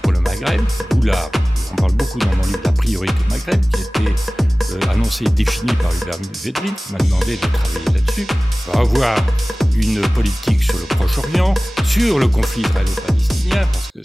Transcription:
\new DrumStaff \with { instrumentName = "Drums" } \drummode { \time 4/4 \tempo 4 = 138 <hh bd>16 hh16 <hho ss>16 hh16 <hc hh bd>16 <hh ss>16 hho16 <hh ss>16 <hh bd>16 hh16 <hho ss>16 hh16 <hc hh bd>16 hh16 hho16 hh16 | <hh bd>16 hh16 <hho ss>16 hh16 <hc hh bd>16 <hh ss>16 hho16 <hh ss>16 <hh bd>16 hh16 hho16 hh16 <hc hh bd>16 hh16 hho16 hh16 | <hh bd>16 hh16 <hho ss>16 hh16 <hc hh bd>16 <hh ss>16 hho16 <hh ss>16 <hh bd>16 hh16 <hho ss>16 hh16 <hc hh bd>16 hh16 hho16 hh16 | <hh bd>16 hh16 <hc hho ss>16 hh16 <hc hh bd>16 <hho ss>16 hho16 <hh ss>16 hh16 hh16 hho16 hh16 <hc hh>16 hh16 hho16 hh16 |
<cymc hh bd>16 hh16 <hho cymr ss>16 hh16 <hc hh bd>16 <hh ss>16 <hho cymr>16 ss16 <hh bd>16 hh16 <hho cymr ss>16 hh16 <hc hh bd>16 hh16 <hho cymr>16 hh16 | <hh bd>16 hh16 <hho cymr ss>16 hh16 <hc hh bd>16 <hh ss>16 <hho cymr>16 <hh ss>16 <hh bd>16 hh16 <hho cymr>16 hh16 <hc hh bd>16 hh16 <hho cymr>16 hh16 | <hh bd>16 hh16 <hho cymr ss>16 hh16 <hc hh bd>16 <hh ss>16 <hho cymr>16 <hh ss>16 <hh bd>16 hh16 <hho cymr ss>16 hh16 <hc hh bd>16 hh16 <hho cymr>16 hh16 | <hh bd>16 hh16 <hc hho cymr ss>16 hh16 <hc hh bd>16 <hh ss>16 <hho cymr>16 <hh ss>16 <hh bd>16 hh16 <hho bd cymr>16 hh16 <hc hh bd>16 hh16 <hho cymr>16 hh16 | }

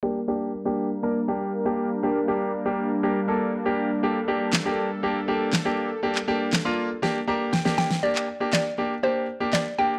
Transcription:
<<
  \new Staff \with { instrumentName = "Synth pluck" } { \time 4/4 \key g \minor \tempo 4 = 120 r1 | r1 | r1 | r2. r8 g''8 |
d''4 d''4 c''4 d''8 g''8 | }
  \new Staff \with { instrumentName = "Grand piano" } { \time 4/4 \key g \minor << { r1 | r1 | r1 | r2 r8 bes''8 g''4 |
r1 | } \\ { <bes d' g'>16 r16 <bes d' g'>8 r16 <bes d' g'>8 r16 <bes d' bes'>16 r16 <bes d' g'>8 r16 <bes d' g'>8 r16 | <bes d' g'>16 r16 <bes d' g'>8 r16 <bes d' g'>8 r16 <bes d' g'>16 r16 <bes d' a'>8 r16 <bes d' g'>8 r16 | <bes d' g'>16 r16 <bes d' g'>8 r16 <bes d' g'>8 r16 <bes d' g'>16 r16 <bes d' g'>8 r16 <bes d' g'>8 r16 | <bes d' g'>16 r16 <bes d' g'>8 r16 <bes d' f'>8 r16 <bes d' g'>16 r16 <bes d' g'>8 r16 <bes d' g'>8 r16 |
<bes d' g'>8 r16 <bes d' g'>8 r16 <bes d' g'>16 r16 <bes d' g'>8 r16 <bes d' g'>8 r16 <bes d' g'>16 r16 | } >> }
  \new Staff \with { instrumentName = "Supersaw synth" } { \time 4/4 \key g \minor << { bes'1~ | bes'1 | a'1~ | a'1 |
r1 | } \\ { <g bes d'>1~ | <g bes d'>1~ | <g bes d'>1~ | <g bes d'>1 |
r1 | } >> }
  \new DrumStaff \with { instrumentName = "Drums" } \drummode { \time 4/4 r4 r4 r4 r4 | r4 r4 r4 r4 | r4 <hc sn>4 r4 <hc sn>4 | r16 hc8. <hc sn>4 sn4 sn16 sn16 sn16 sn16 |
r16 hc8. <hc sn>4 r4 <hc sn>4 | }
>>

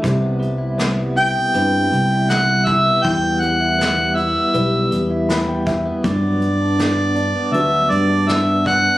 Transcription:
<<
  \new Staff \with { instrumentName = "Harmonica" } { \time 4/4 \key g \major \tempo 4 = 80 r4. g''4. fis''8 e''8 | g''8 fis''4 e''4. r4 | d''2 e''8 d''8 e''8 fis''8 | }
  \new Staff \with { instrumentName = "Grand piano" } { \time 4/4 \key g \major << { r1 | r2. b''16 g''16 e''8 | r1 | } \\ { c2 <c' e' b'>2 | e2 <b e' g'>2 | g2 <d' fis' b'>2 | } >> }
  \new Staff \with { instrumentName = "Clean electric guitar" } { \time 4/4 \key g \major g16 b16 g16 e'16 b16 g16 e'16 b16 g8 g16 e'8 g16 e'16 b16 | g16 b16 g16 e'16 b16 g16 e'16 b16 g16 b16 g16 e'16 b16 g16 e'16 b16 | fis16 b8 d'16 b8 d'16 b16 fis16 b8 d'16 b8 d'16 b16 | }
  \new Staff \with { instrumentName = "Fingered electric bass" } { \clef bass \time 4/4 \key g \major c,2 g,8 c,4. | e,2 b,,8 e,4. | g,2 d,8 g,4. | }
  \new DrumStaff \with { instrumentName = "Drums" } \drummode { \time 4/4 <hh bd>8 hh8 <hh sn>8 hh8 hh8 hh8 <hh sn>8 <hh bd>8 | <hh bd>8 hh8 <hh sn>8 hh8 hh8 hh8 <hh sn>8 <hh bd>8 | <hh bd>8 hh8 <hh sn>8 hh8 hh8 hh8 <hh sn>8 <hh bd>8 | }
>>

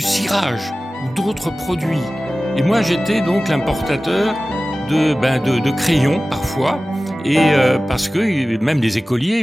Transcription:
<<
  \new Staff \with { instrumentName = "Violin" } { \time 4/4 \key g \major \tempo 4 = 131 g''8 fis''8 g''8 a''8 b''8 g''8 fis''4 | e''4 c''4 e''2 | g''8 fis''8 g''8 a''8 b''8 g''8 e''8 fis''8 | fis''4 g''2 r4 |
g''8 r2. r8 | }
  \new Staff \with { instrumentName = "Grand piano" } { \time 4/4 \key g \major <g, g d' b'>1 | <c, g e' c''>4 <c, g e' c''>4 <c, g e' c''>2 | <cis, g e' ais'>2 <d, g d' b'>4 <d, a d' c''>4 | <g, g d' b'>4 <g, g d' b'>2. |
<g, g d' b' d''>8 r2. r8 | }
  \new Staff \with { instrumentName = "Viola" } { \time 4/4 \key g \major b4 b2 b4 | c'4 d'2 c'4 | ais4 ais4 g4 c'4 | b4 b2~ b8 r8 |
b8 r2. r8 | }
  \new Staff \with { instrumentName = "Cello" } { \clef bass \time 4/4 \key g \major e2 d2 | e4 fis8 g8 e8 fis8 g4 | e4 e4 d4 d4 | d4 e8 d8 e8 fis8 g8 e8 |
d8 r2. r8 | }
>>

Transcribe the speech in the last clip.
cirage ou d'autres produits. Et moi, j'étais donc l'importateur de, ben, de, de, crayons parfois, et euh, parce que même les écoliers,